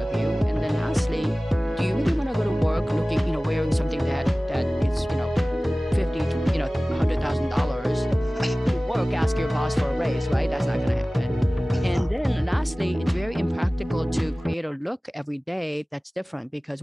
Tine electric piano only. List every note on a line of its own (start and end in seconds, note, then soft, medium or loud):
0.14 0.61 A3 medium
0.14 0.61 C#4 medium
0.14 0.61 E4 medium
0.14 0.61 G#4 medium
1.11 1.31 A3 medium
1.11 1.31 C#4 medium
1.11 1.31 E4 medium
1.11 1.31 G#4 medium
1.51 1.72 A3 medium
1.51 1.72 C#4 medium
1.51 1.72 E4 medium
1.51 1.72 G#4 medium
1.93 2.20 A3 medium
1.93 2.20 C#4 medium
1.93 2.20 E4 medium
1.93 2.20 G#4 medium
2.49 3.02 G#3 medium
2.49 3.02 C#4 medium
2.49 3.02 E4 medium
2.49 3.02 G#4 medium
3.72 4.12 B3 medium
3.72 4.12 D#4 medium
3.72 4.12 E4 medium
3.72 4.13 G#4 medium
4.54 5.01 B3 medium
4.54 5.01 D#4 medium
4.54 5.01 E4 medium
4.54 5.01 G#4 medium
5.51 5.71 B3 medium
5.51 5.71 D#4 medium
5.51 5.71 E4 medium
5.51 5.71 G#4 medium
5.92 6.12 B3 medium
5.92 6.12 D#4 medium
5.92 6.12 E4 medium
5.92 6.13 G#4 medium
6.34 6.61 B3 medium
6.34 6.61 D#4 medium
6.34 6.61 E4 medium
6.34 6.61 G#4 medium
6.89 7.42 B3 medium
6.89 7.42 D#4 medium
6.89 7.42 E4 medium
6.89 7.42 F#4 medium
7.84 8.73 B3 medium
7.84 8.73 D#4 medium
7.84 8.73 F#4 medium
7.84 8.73 A4 medium
8.95 9.42 B3 medium
8.95 9.42 D#4 medium
8.95 9.42 F#4 medium
8.95 9.42 A4 medium
9.92 10.11 B3 medium
9.92 10.11 D#4 medium
9.92 10.11 F#4 medium
9.92 10.11 B4 medium
10.32 10.53 B3 medium
10.32 10.53 D#4 medium
10.32 10.53 F#4 medium
10.32 10.53 A4 medium
10.74 11.01 B3 medium
10.74 11.01 D#4 medium
10.74 11.01 F#4 medium
10.74 11.01 B4 medium
11.29 11.82 B3 medium
11.29 11.82 D#4 medium
11.29 11.83 F#4 medium
11.29 11.83 A4 medium
12.52 12.73 B3 medium
12.52 12.73 D#4 medium
12.52 12.73 E4 medium
12.52 12.73 G#4 medium
12.95 13.14 B3 medium
12.95 13.14 D#4 medium
12.95 13.14 E4 medium
12.95 13.14 G#4 medium
13.35 13.62 B3 medium
13.35 13.62 D#4 medium
13.35 13.62 E4 medium
13.35 13.62 G#4 loud
13.90 14.31 B3 medium
13.90 14.31 D#4 medium
13.90 14.31 E4 medium
13.90 14.31 G#4 medium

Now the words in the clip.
of view. And then lastly do you really want to go to work looking you know wearing something that that is you know 50 you know $100000 to work ask your boss for a raise right? That's not going to happen. And then lastly it's very impractical to create a look every day that's different because